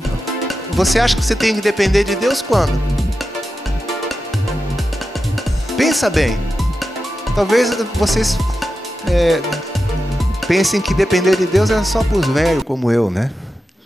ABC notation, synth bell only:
X:1
M:4/4
L:1/16
Q:"Swing 16ths" 1/4=133
K:Gdor
V:1 name="Synth bell"
z16 | z16 | z16 | z8 z2 c'2 z2 d'2 |
c'2 a2 z6 c'2 a a z2 | z8 z2 c'2 z2 d'2 | c'2 z6 b b z2 c'2 b z |]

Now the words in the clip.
Você acha que você tem que depender de Deus quando? Pensa bem. Talvez vocês é, pensem que depender de Deus é só para os velhos como eu, né?